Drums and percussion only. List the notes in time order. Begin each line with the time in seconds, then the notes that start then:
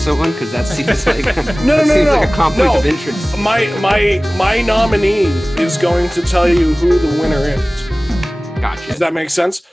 0.11 darbuka ka, shaker
0.24 finger snap, shaker
0.45 shaker
0.57 kick, mid tom, darbuka ka
0.77 darbuka tek, shaker
0.90 kick, shaker
1.11 shaker
1.24 finger snap, kick
1.44 mid tom, shaker
1.57 darbuka ka, darbuka tek, shaker
1.77 darbuka dum, shaker
1.90 darbuka tek
2.10 darbuka ka, shaker
2.24 kick, mid tom, shaker
2.45 shaker
2.77 darbuka ka, shaker
2.91 finger snap, shaker
3.11 mid tom, shaker
3.24 kick, darbuka ka
3.44 darbuka tek, shaker
3.57 darbuka dum, shaker
3.77 darbuka tek, shaker
3.90 finger snap, kick, mid tom
4.11 shaker
4.25 shaker
4.44 kick, shaker
4.77 mid tom, shaker
4.90 kick, shaker
5.11 shaker
5.43 darbuka ka, shaker
5.57 finger snap, mid tom, shaker
5.78 shaker
5.90 kick, darbuka ka
6.11 darbuka tek, shaker
6.24 kick, shaker
6.44 mid tom, shaker
6.57 finger snap, kick
6.78 shaker
6.90 darbuka ka, darbuka tek, shaker
7.11 darbuka dum, shaker
7.24 mid tom, darbuka tek
7.44 darbuka ka, shaker
7.57 kick, shaker
7.77 shaker
7.91 darbuka dum
8.09 mid tom, darbuka ka, shaker
8.23 finger snap, shaker
8.44 shaker
8.57 kick, darbuka ka
8.77 darbuka tek, shaker
8.90 kick, mid tom, darbuka dum, shaker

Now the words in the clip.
someone? Because that seems like No, no, that no, seems no, like a conflict no. of interest. My my my nominee is going to tell you who the winner is. Gotcha. Does that make sense?